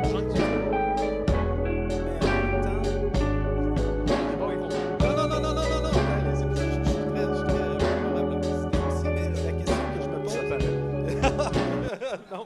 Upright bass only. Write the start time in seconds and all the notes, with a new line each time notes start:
Already playing: B1
0.35 G#1
1.27 E1
2.22 F#1
3.14 G#1
4.06 A1
5.00 B1
5.92 C#2
6.86 D2
7.79 E2
8.73 E2
9.67 D2
10.60 C#2
11.52 B1